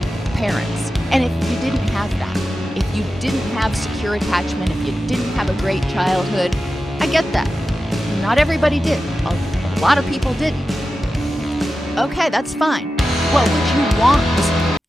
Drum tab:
CC |----------------|----------------|----------------|----------------|
HH |o---o---o---o---|o---o---o---o---|o---o---o---o---|o---o---o---o---|
SD |----o-------o---|----o-------o---|----o-------o---|----o-------o---|
BD |o-o-----o------o|o-o-----o------o|o-------o-----oo|o-o-----o------o|

CC |----------------|----------------|----------------|x-x-x-x-x-x-x-x-|
HH |o---o---o---o---|o---o---o---o---|o---o-----------|----------------|
SD |----o-------o---|----o-------o---|----o-----------|----o-------o---|
BD |o-o-----o------o|o-o-----o------o|o---------------|o-------o-o-----|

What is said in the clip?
parents. And if you didn't have that, if you didn't have secure attachment, if you didn't have a great childhood, I get that. Not everybody did. A, a lot of people didn't. Okay, that's fine. What would you want